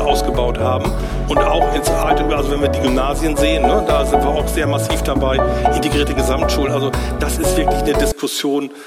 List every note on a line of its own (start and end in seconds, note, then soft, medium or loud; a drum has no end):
0.00 1.34 C#3 medium
0.00 1.34 F#3 medium
0.00 1.34 A3 medium
0.00 1.34 F#4 medium
0.00 1.37 F#4 medium
0.00 0.11 A4 medium
0.00 0.59 C#5 loud
0.00 1.38 E5 medium
0.00 0.09 F#5 medium
0.09 0.30 F#1 medium
0.09 1.32 F#3 soft
0.09 1.32 A3 soft
0.09 1.33 C#4 medium
0.09 0.57 A4 medium
0.09 0.61 F#5 medium
0.34 0.55 F#1 loud
0.34 cajon bass loud
0.59 0.81 F#2 loud
0.59 1.07 E4 medium
0.59 1.07 C#5 medium
0.59 cajon slap soft
0.84 1.06 F#1 loud
0.84 cajon bass loud
0.84 cajon slap loud
0.84 tambourine medium
0.97 cajon bass medium
1.10 1.31 F#1 loud
1.10 cajon bass medium
1.10 cajon slap soft
1.36 1.78 E1 loud
1.36 3.37 D3 medium
1.36 3.36 E3 medium
1.36 3.37 B3 medium
1.36 3.37 E4 medium
1.36 1.60 G#4 medium
1.36 1.60 D5 loud
1.36 cajon bass medium
1.61 1.85 A4 medium
1.61 1.87 F#5 medium
1.61 cajon slap soft
1.86 2.07 E1 loud
1.86 2.10 G#4 medium
1.86 2.13 E5 medium
1.86 cajon bass loud
1.86 cajon slap medium
1.86 tambourine medium
2.10 2.33 E1 medium
2.10 3.34 F#3 medium
2.10 3.35 D4 medium
2.10 3.34 G#4 soft
2.10 2.59 A4 medium
2.10 2.63 F#5 loud
2.37 2.58 E1 medium
2.37 cajon bass medium
2.61 2.83 E2 medium
2.61 3.10 E4 medium
2.61 3.09 C#5 medium
2.61 cajon slap soft
2.87 3.09 E1 loud
2.87 cajon bass loud
2.87 cajon slap loud
2.87 tambourine medium
3.00 cajon bass medium
3.13 3.34 E1 medium
3.13 cajon bass medium
3.13 cajon slap soft
3.36 3.80 A1 loud
3.36 5.14 E3 medium
3.36 8.12 A3 medium
3.36 5.14 C#4 medium
3.36 3.62 E4 medium
3.36 8.12 F#4 medium
3.36 3.64 C#5 loud
3.36 cajon bass medium
3.64 3.87 A4 medium
3.64 3.90 F#5 loud
3.64 cajon slap soft
3.89 4.10 A1 loud
3.89 4.12 A4 medium
3.89 4.15 E5 medium
3.89 cajon bass medium
3.89 cajon slap medium
3.89 tambourine medium
4.12 4.35 A1 medium
4.12 5.11 F#3 medium
4.12 5.11 B3 soft
4.12 5.12 C#4 medium
4.12 4.61 A4 medium
4.12 4.61 F#5 medium
4.12 cajon slap soft
4.39 4.60 A1 medium
4.39 cajon bass loud
4.65 4.86 A2 loud
4.65 5.13 E4 medium
4.65 5.13 C#5 medium
4.65 cajon slap soft
4.90 5.12 A1 medium
4.90 cajon bass loud
4.90 cajon slap loud
4.90 tambourine medium
5.03 cajon bass medium
5.15 5.78 B1 medium
5.15 7.42 B2 medium
5.15 7.15 C#3 medium
5.15 7.14 D3 soft
5.15 7.14 A3 soft
5.15 7.42 B3 medium
5.15 cajon bass loud
5.39 5.65 F#4 medium
5.39 5.66 D5 medium
5.39 cajon slap soft
5.65 6.14 A4 medium
5.65 6.18 F#5 loud
5.65 cajon slap soft
5.92 6.13 B1 medium
5.92 cajon bass loud
5.92 cajon slap medium
5.92 tambourine medium
6.17 6.38 B1 loud
6.17 6.42 G#4 medium
6.17 6.43 E5 medium
6.17 cajon bass medium
6.17 cajon slap soft
6.42 6.63 B1 medium
6.42 7.15 F#4 medium
6.42 7.14 D5 medium
6.42 cajon bass loud
6.68 6.89 B2 loud
6.68 cajon slap soft
6.93 7.15 B1 medium
6.93 cajon bass loud
6.93 cajon slap loud
6.93 tambourine medium
7.06 cajon bass medium
7.19 7.39 B1 medium
7.19 cajon bass medium
7.19 cajon slap soft
7.43 7.86 F#1 loud
7.43 8.12 C#3 medium
7.43 8.12 F#3 medium
7.43 8.12 A3 medium
7.43 8.12 C#4 medium
7.43 7.69 F#4 medium
7.43 7.70 C#5 loud
7.43 cajon bass loud
7.68 7.93 A4 medium
7.68 7.92 F#5 loud
7.68 cajon slap soft
7.94 8.12 F#1 loud
7.94 8.12 A4 medium
7.94 8.12 E5 medium
7.94 cajon bass loud
7.94 cajon slap medium
7.94 tambourine medium